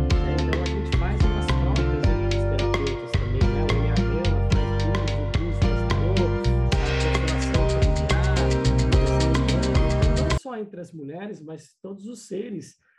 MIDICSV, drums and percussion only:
0, 0, Header, 1, 2, 480
1, 0, Start_track
1, 0, Tempo, 550964
1, 97, Time_signature, 4, 2, 24, 8
1, 9040, End_track
2, 0, Start_track
2, 0, Title_t, "Drums"
2, 91, Note_on_c, 9, 42, 76
2, 95, Note_on_c, 9, 36, 102
2, 178, Note_off_c, 9, 42, 0
2, 182, Note_off_c, 9, 36, 0
2, 336, Note_on_c, 9, 42, 56
2, 423, Note_off_c, 9, 42, 0
2, 461, Note_on_c, 9, 37, 83
2, 549, Note_off_c, 9, 37, 0
2, 574, Note_on_c, 9, 42, 71
2, 662, Note_off_c, 9, 42, 0
2, 805, Note_on_c, 9, 42, 49
2, 813, Note_on_c, 9, 36, 71
2, 819, Note_on_c, 9, 37, 75
2, 892, Note_off_c, 9, 42, 0
2, 900, Note_off_c, 9, 36, 0
2, 906, Note_off_c, 9, 37, 0
2, 1048, Note_on_c, 9, 36, 91
2, 1049, Note_on_c, 9, 42, 74
2, 1135, Note_off_c, 9, 36, 0
2, 1136, Note_off_c, 9, 42, 0
2, 1293, Note_on_c, 9, 42, 51
2, 1302, Note_on_c, 9, 37, 85
2, 1380, Note_off_c, 9, 42, 0
2, 1389, Note_off_c, 9, 37, 0
2, 1534, Note_on_c, 9, 42, 61
2, 1621, Note_off_c, 9, 42, 0
2, 1777, Note_on_c, 9, 36, 90
2, 1777, Note_on_c, 9, 42, 46
2, 1864, Note_off_c, 9, 42, 0
2, 1865, Note_off_c, 9, 36, 0
2, 2016, Note_on_c, 9, 42, 69
2, 2103, Note_off_c, 9, 42, 0
2, 2256, Note_on_c, 9, 42, 52
2, 2344, Note_off_c, 9, 42, 0
2, 2388, Note_on_c, 9, 37, 92
2, 2475, Note_off_c, 9, 37, 0
2, 2498, Note_on_c, 9, 42, 70
2, 2585, Note_off_c, 9, 42, 0
2, 2732, Note_on_c, 9, 42, 45
2, 2737, Note_on_c, 9, 36, 73
2, 2746, Note_on_c, 9, 37, 84
2, 2819, Note_off_c, 9, 42, 0
2, 2825, Note_off_c, 9, 36, 0
2, 2833, Note_off_c, 9, 37, 0
2, 2972, Note_on_c, 9, 36, 82
2, 2973, Note_on_c, 9, 42, 73
2, 3059, Note_off_c, 9, 36, 0
2, 3060, Note_off_c, 9, 42, 0
2, 3214, Note_on_c, 9, 42, 49
2, 3223, Note_on_c, 9, 37, 87
2, 3301, Note_off_c, 9, 42, 0
2, 3310, Note_off_c, 9, 37, 0
2, 3455, Note_on_c, 9, 42, 66
2, 3542, Note_off_c, 9, 42, 0
2, 3699, Note_on_c, 9, 42, 51
2, 3786, Note_off_c, 9, 42, 0
2, 3939, Note_on_c, 9, 42, 72
2, 3942, Note_on_c, 9, 36, 104
2, 4026, Note_off_c, 9, 42, 0
2, 4029, Note_off_c, 9, 36, 0
2, 4179, Note_on_c, 9, 42, 50
2, 4266, Note_off_c, 9, 42, 0
2, 4310, Note_on_c, 9, 37, 90
2, 4397, Note_off_c, 9, 37, 0
2, 4423, Note_on_c, 9, 42, 74
2, 4510, Note_off_c, 9, 42, 0
2, 4651, Note_on_c, 9, 42, 45
2, 4659, Note_on_c, 9, 36, 79
2, 4665, Note_on_c, 9, 37, 74
2, 4738, Note_off_c, 9, 42, 0
2, 4746, Note_off_c, 9, 36, 0
2, 4752, Note_off_c, 9, 37, 0
2, 4893, Note_on_c, 9, 36, 94
2, 4895, Note_on_c, 9, 42, 71
2, 4980, Note_off_c, 9, 36, 0
2, 4982, Note_off_c, 9, 42, 0
2, 5139, Note_on_c, 9, 42, 50
2, 5148, Note_on_c, 9, 37, 86
2, 5226, Note_off_c, 9, 42, 0
2, 5235, Note_off_c, 9, 37, 0
2, 5373, Note_on_c, 9, 42, 67
2, 5460, Note_off_c, 9, 42, 0
2, 5614, Note_on_c, 9, 42, 48
2, 5702, Note_off_c, 9, 42, 0
2, 5856, Note_on_c, 9, 42, 81
2, 5856, Note_on_c, 9, 82, 88
2, 5857, Note_on_c, 9, 49, 97
2, 5860, Note_on_c, 9, 36, 125
2, 5943, Note_off_c, 9, 42, 0
2, 5943, Note_off_c, 9, 82, 0
2, 5944, Note_off_c, 9, 49, 0
2, 5947, Note_off_c, 9, 36, 0
2, 5973, Note_on_c, 9, 82, 53
2, 6060, Note_off_c, 9, 82, 0
2, 6101, Note_on_c, 9, 42, 53
2, 6101, Note_on_c, 9, 82, 58
2, 6189, Note_off_c, 9, 42, 0
2, 6189, Note_off_c, 9, 82, 0
2, 6222, Note_on_c, 9, 82, 63
2, 6229, Note_on_c, 9, 37, 91
2, 6309, Note_off_c, 9, 82, 0
2, 6316, Note_off_c, 9, 37, 0
2, 6342, Note_on_c, 9, 42, 93
2, 6342, Note_on_c, 9, 82, 85
2, 6429, Note_off_c, 9, 42, 0
2, 6429, Note_off_c, 9, 82, 0
2, 6459, Note_on_c, 9, 82, 56
2, 6546, Note_off_c, 9, 82, 0
2, 6571, Note_on_c, 9, 42, 56
2, 6571, Note_on_c, 9, 82, 54
2, 6578, Note_on_c, 9, 36, 86
2, 6585, Note_on_c, 9, 37, 94
2, 6658, Note_off_c, 9, 42, 0
2, 6658, Note_off_c, 9, 82, 0
2, 6665, Note_off_c, 9, 36, 0
2, 6672, Note_off_c, 9, 37, 0
2, 6700, Note_on_c, 9, 82, 54
2, 6787, Note_off_c, 9, 82, 0
2, 6812, Note_on_c, 9, 36, 99
2, 6816, Note_on_c, 9, 42, 90
2, 6816, Note_on_c, 9, 82, 76
2, 6899, Note_off_c, 9, 36, 0
2, 6903, Note_off_c, 9, 42, 0
2, 6903, Note_off_c, 9, 82, 0
2, 6933, Note_on_c, 9, 82, 60
2, 7020, Note_off_c, 9, 82, 0
2, 7053, Note_on_c, 9, 42, 60
2, 7053, Note_on_c, 9, 82, 61
2, 7062, Note_on_c, 9, 37, 107
2, 7140, Note_off_c, 9, 42, 0
2, 7140, Note_off_c, 9, 82, 0
2, 7149, Note_off_c, 9, 37, 0
2, 7173, Note_on_c, 9, 82, 46
2, 7260, Note_off_c, 9, 82, 0
2, 7290, Note_on_c, 9, 42, 72
2, 7290, Note_on_c, 9, 82, 82
2, 7377, Note_off_c, 9, 42, 0
2, 7377, Note_off_c, 9, 82, 0
2, 7410, Note_on_c, 9, 82, 58
2, 7497, Note_off_c, 9, 82, 0
2, 7535, Note_on_c, 9, 42, 60
2, 7535, Note_on_c, 9, 82, 59
2, 7622, Note_off_c, 9, 42, 0
2, 7622, Note_off_c, 9, 82, 0
2, 7654, Note_on_c, 9, 82, 51
2, 7741, Note_off_c, 9, 82, 0
2, 7776, Note_on_c, 9, 42, 82
2, 7776, Note_on_c, 9, 82, 87
2, 7779, Note_on_c, 9, 36, 110
2, 7863, Note_off_c, 9, 42, 0
2, 7863, Note_off_c, 9, 82, 0
2, 7866, Note_off_c, 9, 36, 0
2, 7893, Note_on_c, 9, 82, 55
2, 7980, Note_off_c, 9, 82, 0
2, 8018, Note_on_c, 9, 42, 60
2, 8018, Note_on_c, 9, 82, 67
2, 8105, Note_off_c, 9, 42, 0
2, 8105, Note_off_c, 9, 82, 0
2, 8140, Note_on_c, 9, 82, 73
2, 8147, Note_on_c, 9, 37, 102
2, 8227, Note_off_c, 9, 82, 0
2, 8234, Note_off_c, 9, 37, 0
2, 8264, Note_on_c, 9, 42, 86
2, 8264, Note_on_c, 9, 82, 98
2, 8351, Note_off_c, 9, 42, 0
2, 8351, Note_off_c, 9, 82, 0
2, 8386, Note_on_c, 9, 82, 53
2, 8473, Note_off_c, 9, 82, 0
2, 8496, Note_on_c, 9, 42, 57
2, 8496, Note_on_c, 9, 82, 56
2, 8498, Note_on_c, 9, 36, 92
2, 8510, Note_on_c, 9, 37, 85
2, 8583, Note_off_c, 9, 42, 0
2, 8583, Note_off_c, 9, 82, 0
2, 8585, Note_off_c, 9, 36, 0
2, 8597, Note_off_c, 9, 37, 0
2, 8623, Note_on_c, 9, 82, 51
2, 8710, Note_off_c, 9, 82, 0
2, 8731, Note_on_c, 9, 36, 106
2, 8734, Note_on_c, 9, 42, 80
2, 8734, Note_on_c, 9, 82, 82
2, 8818, Note_off_c, 9, 36, 0
2, 8821, Note_off_c, 9, 42, 0
2, 8821, Note_off_c, 9, 82, 0
2, 8856, Note_on_c, 9, 82, 65
2, 8943, Note_off_c, 9, 82, 0
2, 8976, Note_on_c, 9, 42, 62
2, 8976, Note_on_c, 9, 82, 61
2, 8985, Note_on_c, 9, 37, 106
2, 9040, Note_off_c, 9, 37, 0
2, 9040, Note_off_c, 9, 42, 0
2, 9040, Note_off_c, 9, 82, 0
2, 9040, End_track
0, 0, End_of_file